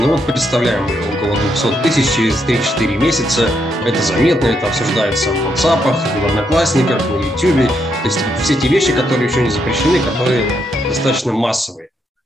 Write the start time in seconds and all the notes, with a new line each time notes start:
Already playing: E3 B3 D4 G#4
0.05 C#2 D5
0.16 E1 B2 B4, kick, snare, closed hi-hat
0.29 E5
0.40 B1 G#4, snare, closed hi-hat
0.53 D5
0.63 B1 B3 C#5, snare, closed hi-hat
0.88 E2 D4 A4, kick, closed hi-hat
1.00 snare
1.12 E3 B4, mid tom
1.23 G#4, floor tom
1.34 C#2 C#3 E3 G#3 B3 C#4 E4 G#4 B4, kick, crash
1.59 B3 C#5, snare, closed hi-hat
1.71 B2 E5
1.81 C#3 G#3 C#4 E4, snare, closed hi-hat
1.94 G#1 E4 G#4
2.07 F#4 B4, kick, closed hi-hat
2.20 G#4
2.30 C#2 B3 C#5, kick, closed hi-hat
2.43 B4
2.52 C#3 G#3 C#4 E4 F#4, snare, closed hi-hat
2.66 G#4 E5
2.76 B1 E4 C#5, snare, closed hi-hat
3.01 F#4 C#5, kick, closed hi-hat
3.12 B1 B4
3.24 C#3 G#3 C#4 E4, closed hi-hat
3.36 G#1 E5
3.47 E2 E3 G3 B3 E4 B4, kick, closed hi-hat
3.71 D4 A4, closed hi-hat
3.81 A2 B4
3.93 E3 G3 B3 E4 F#4, snare, closed hi-hat
4.05 E2 D5
4.17 F#4 B4, kick, closed hi-hat
4.41 D2 D4 G4, kick, snare, closed hi-hat
4.52 F#4
4.64 B1 E3 G3 B3 E4 F#4, closed hi-hat
4.76 C#3 A4
4.88 F#4 G4, snare, closed hi-hat
5.10 D2 F#4 B4, closed hi-hat
5.23 G4
5.35 B1 E3 G3 B3 E4, closed hi-hat
5.46 B4
5.58 F#2 F#3 A3 C#4 F#4 B4, kick, crash
5.81 A3 C#5, closed hi-hat
5.93 E3 E5
6.04 F#3 A3 C#4 F#4, snare, closed hi-hat
6.16 C#2 E4 G#4
6.28 G#4 B4, kick, closed hi-hat
6.52 F#2 A3 C#5, kick, closed hi-hat
6.64 B4
6.75 F#3 A3 C#4 F#4 G#4, closed hi-hat
6.87 E5
6.98 E2 B2 C#5, snare, closed hi-hat
7.20 C#3 C#5, kick, snare, closed hi-hat
7.34 E2 B4
7.43 D3 F#3 A3 C#4 F#4, closed hi-hat
7.57 C#2 E5
7.67 E2 E3 B3 D4 G#4 B4, kick, closed hi-hat
7.91 C#4 A4, snare, closed hi-hat
8.04 G#2 B4
8.15 E3 B3 D4 F#4 G#4, snare, closed hi-hat
8.27 E2 D5
8.39 G#4 B4, kick, closed hi-hat
8.62 D2 G#4, kick, closed hi-hat
8.75 F#4
8.84 B1 E3 B3 D4 F#4 G#4, closed hi-hat
8.96 C#3 A4
9.10 F#4 G#4, snare
9.31 D2 F#4 B4, high tom
9.45 G#4, mid tom
9.54 B1 E3 B3 D4 G#4, mid tom
9.69 B4
9.79 C#2 C#3 G#3 C#4 E4 B4, kick, crash
10.03 C#5, kick, ride
10.14 B2 E5
10.25 C#3 G#3 C#4 E4, snare, ride
10.38 G#1 G#4
10.49 B4, kick, ride
10.72 C#2 C#5, kick, ride
10.85 B4
10.96 C#3 G#3 C#4 E4, snare, ride
11.08 E5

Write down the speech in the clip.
Ну вот представляем, около 200 тысяч через 3-4 месяца. Это заметно, это обсуждается в WhatsApp, в Одноклассниках, на YouTube. То есть все те вещи, которые еще не запрещены, которые достаточно массовые.